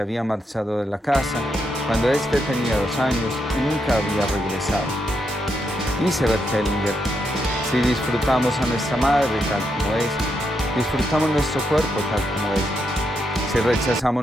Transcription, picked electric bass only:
1.16 1.33 D2 medium
1.35 1.53 D2 medium
1.55 1.73 D2 medium
1.74 1.92 D2 medium
1.94 2.12 D2 medium
2.14 2.32 D2 medium
2.34 2.52 D2 medium
2.52 2.71 D2 medium
2.72 2.90 D2 medium
2.92 3.10 D2 medium
3.12 3.30 D2 medium
3.30 3.49 D2 medium
3.51 3.69 D2 medium
3.71 3.89 D2 medium
3.89 4.08 D2 medium
4.10 4.28 D2 medium
4.29 4.48 G1 medium
4.50 4.68 G1 medium
4.68 4.87 G1 medium
4.88 5.07 G1 medium
5.09 5.27 G1 medium
5.27 5.46 G1 medium
5.48 5.67 G1 medium
5.68 5.86 G1 medium
5.88 6.06 G1 medium
6.07 6.25 G1 medium
6.27 6.45 G1 medium
6.48 6.65 G1 medium
6.66 6.84 G1 medium
6.88 7.05 G1 medium
7.05 7.24 G1 medium
7.25 7.43 C2 medium
7.45 7.62 D2 medium
7.65 7.82 D2 medium
7.84 8.19 D2 medium
8.23 8.41 D2 medium
8.43 8.61 D2 medium
8.63 8.81 D2 medium
8.81 9.00 D2 medium
9.01 9.19 D2 medium
9.22 9.40 D2 medium
9.41 9.77 D2 medium
9.81 9.99 D2 medium
9.99 10.18 D2 medium
10.20 10.38 D2 medium
10.39 10.57 A1 medium
10.60 10.78 G1 medium
10.80 10.98 G1 medium
10.99 11.35 G1 medium
11.39 11.57 G1 medium
11.58 11.76 G1 medium
11.78 11.96 G1 medium
11.97 12.15 G1 medium
12.17 12.35 G1 medium
12.36 12.54 G1 medium
12.57 12.93 G1 medium
12.97 13.14 G1 medium
13.16 13.34 G1 medium
13.36 13.54 G1 medium
13.56 13.74 E2 medium
13.76 13.94 D2 loud
13.95 14.00 D2 medium

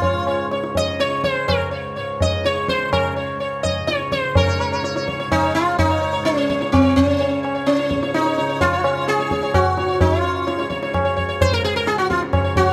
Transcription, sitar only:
0.00 0.47 F4 loud
0.00 0.26 C#5 soft
0.27 0.50 C#5 soft
0.52 0.74 C#5 soft
0.77 1.01 D#5 loud
1.00 1.23 C#5 medium
1.24 1.48 C5 medium
1.48 1.71 A#4 medium
1.71 1.94 C#5 soft
1.96 2.19 C#5 soft
2.22 2.46 D#5 loud
2.45 2.69 C#5 medium
2.69 2.92 C5 medium
2.93 3.15 A#4 medium
3.16 3.39 C#5 soft
3.40 3.62 C#5 soft
3.63 3.88 D#5 medium
3.87 4.12 C#5 medium
4.12 4.36 C5 medium
4.37 5.04 A#4 medium
4.37 4.47 C#5 soft
4.48 4.59 C#5 soft
4.60 4.71 C#5 soft
4.72 4.83 C#5 soft
4.84 4.95 C#5 soft
4.96 5.06 C#5 soft
5.08 5.19 C#5 soft
5.20 5.42 C#5 soft
5.32 5.54 D#4 loud
5.43 5.65 C#5 soft
5.55 5.78 F4 loud
5.78 6.27 D#4 loud
5.90 6.00 C#5 soft
6.01 6.12 C#5 soft
6.13 6.35 C#5 soft
6.25 6.72 C#4 loud
6.37 6.48 C#5 soft
6.49 6.59 C#5 soft
6.61 6.82 C#5 soft
6.72 6.96 C4 medium
6.83 7.06 C#5 soft
6.96 7.40 C#4 medium
7.07 7.18 C#5 soft
7.19 7.30 C#5 soft
7.31 7.42 C#5 soft
7.43 7.54 C#5 soft
7.55 7.77 C#5 soft
7.66 8.15 C#4 medium
7.78 7.88 C#5 soft
7.90 8.01 C#5 soft
8.02 8.24 C#5 soft
8.14 8.61 D#4 medium
8.26 8.36 C#5 soft
8.38 8.48 C#5 soft
8.49 8.71 C#5 soft
8.61 9.08 F4 loud
8.73 8.83 C#5 soft
8.84 8.96 C#5 soft
8.97 9.19 C#5 soft
9.08 9.54 G#4 loud
9.20 9.31 C#5 soft
9.32 9.42 C#5 soft
9.43 9.65 C#5 soft
9.54 10.00 F#4 loud
9.78 9.87 C#5 soft
9.88 10.11 C#5 soft
10.01 10.20 D#4 medium
10.12 10.22 C#5 soft
10.20 10.67 F4 medium
10.20 10.45 C#5 soft
10.47 10.57 C#5 soft
10.59 10.69 C#5 soft
10.70 10.82 C#5 soft
10.83 10.92 C#5 soft
10.93 11.04 C#5 soft
11.05 11.15 C#5 soft
11.17 11.28 C#5 soft
11.29 11.50 C#5 soft
11.42 11.52 C5 loud
11.53 11.64 A#4 loud
11.64 11.76 G#4 medium
11.76 11.88 A#4 medium
11.87 11.98 G#4 loud
11.98 12.09 F#4 medium
12.10 12.21 F4 medium
12.33 12.43 C#5 soft
12.44 12.66 C#5 soft
12.57 12.72 F#4 loud
12.67 12.72 C#5 soft

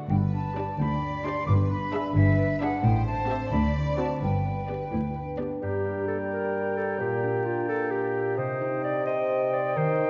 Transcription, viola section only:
0.56 0.73 D4 soft
0.56 0.73 G4 soft
1.24 1.41 D4 medium
1.24 1.42 G4 medium
1.93 2.10 D4 medium
1.93 2.10 G#4 medium
2.61 2.78 D4 medium
2.61 2.78 G#4 medium
3.29 3.46 C4 medium
3.29 3.46 G4 medium
3.98 4.16 C4 soft
3.98 4.16 F#4 soft
4.68 4.86 B3 soft
4.68 4.86 G4 soft
5.39 5.56 B3 soft
5.39 5.56 G4 soft

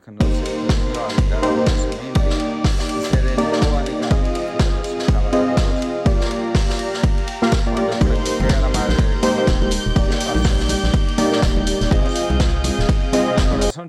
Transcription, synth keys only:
0.20 1.40 A#3 medium
0.20 1.40 D#4 medium
0.20 1.40 G4 medium
0.20 1.40 C5 medium
1.42 1.55 A#3 medium
1.42 1.55 D#4 medium
1.42 1.55 G4 medium
1.42 1.55 C5 loud
1.57 1.90 A#3 medium
1.57 1.90 D#4 medium
1.57 1.90 G4 medium
1.57 1.90 C5 medium
2.15 3.35 A#3 medium
2.15 3.35 D#4 medium
2.15 3.35 G4 medium
2.15 3.36 D5 medium
3.37 3.50 A#3 medium
3.37 3.50 D#4 medium
3.37 3.50 G4 medium
3.37 3.50 D5 loud
3.52 4.08 A#3 medium
3.52 4.08 D#4 medium
3.52 4.09 G4 medium
3.52 4.09 D5 medium
4.10 5.30 C4 medium
4.10 5.30 F4 medium
4.10 5.31 G#4 medium
4.10 5.31 D#5 medium
5.33 5.45 C4 medium
5.33 5.45 F4 medium
5.33 5.45 G#4 medium
5.33 5.45 D#5 loud
5.47 6.03 C4 medium
5.47 6.04 F4 medium
5.47 6.04 G#4 medium
5.47 6.04 D#5 medium
6.05 7.25 A#3 medium
6.05 7.25 F4 medium
6.05 7.26 G4 medium
6.05 7.26 D5 medium
7.42 7.58 A#3 medium
7.42 7.58 F4 medium
7.42 7.58 G4 medium
7.42 7.58 F5 medium
7.66 7.74 A#3 medium
7.66 7.74 F4 medium
7.66 7.74 G4 medium
7.66 7.74 D5 medium
7.76 7.98 A#3 medium
7.76 7.98 F4 medium
7.76 7.98 G4 medium
7.76 7.98 D5 medium
8.00 9.20 A#3 medium
8.00 9.21 D#4 medium
8.00 9.21 G4 medium
8.00 9.21 C5 medium
9.23 9.35 A#3 medium
9.23 9.35 D#4 medium
9.23 9.35 G4 medium
9.23 9.35 C5 loud
9.37 9.70 A#3 medium
9.37 9.71 D#4 medium
9.37 9.71 G4 medium
9.37 9.71 C5 medium
9.96 11.15 A#3 medium
9.96 11.16 D#4 medium
9.96 11.16 G4 medium
9.96 11.16 D5 medium
11.18 11.30 A#3 medium
11.18 11.30 D#4 medium
11.18 11.30 G4 medium
11.18 11.31 D5 loud
11.32 11.89 A#3 medium
11.32 11.89 D#4 medium
11.32 11.89 G4 medium
11.32 11.89 D5 medium
11.91 13.11 C4 medium
11.91 13.11 F4 medium
11.91 13.11 G#4 medium
11.91 13.11 D#5 medium
13.13 13.25 C4 medium
13.13 13.26 F4 medium
13.13 13.26 G#4 medium
13.13 13.26 D#5 loud
13.27 13.70 C4 medium
13.27 13.70 F4 medium
13.27 13.70 G#4 medium
13.27 13.70 D#5 medium

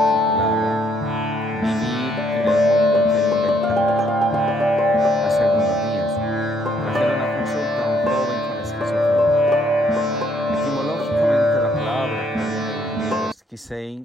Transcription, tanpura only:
0.00 0.37 A2 medium
0.00 1.00 D3 medium
0.00 1.62 A3 medium
0.38 3.68 A2 medium
1.00 1.81 D3 medium
1.62 2.44 A3 medium
1.81 4.31 D3 medium
2.44 3.05 A3 medium
3.05 4.93 A3 medium
3.68 6.16 A2 medium
4.31 6.77 D3 medium
4.94 5.55 A3 medium
5.55 7.39 A3 medium
6.16 8.63 A2 medium
6.77 9.26 D3 medium
7.39 8.03 A3 medium
8.03 9.88 A3 medium
8.64 11.10 A2 medium
9.26 11.73 D3 medium
9.88 10.50 A3 medium
10.50 12.35 A3 medium
11.11 13.32 A2 medium
11.73 13.32 D3 medium
12.35 12.96 A3 medium
12.96 13.32 A3 medium

